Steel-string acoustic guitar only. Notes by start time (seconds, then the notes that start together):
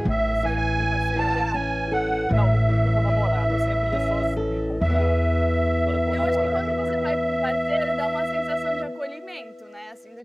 Already playing: E3 E4
0.05 A2
0.43 E3
0.80 E4
1.16 E3
1.54 C#4
1.91 A4
2.29 A2
2.69 E3
3.09 E4
3.50 E3
3.92 C#4
4.36 A4
4.80 E2
4.85 E3
4.90 B3
4.96 E4
5.00 G#4
6.18 B4
6.23 E5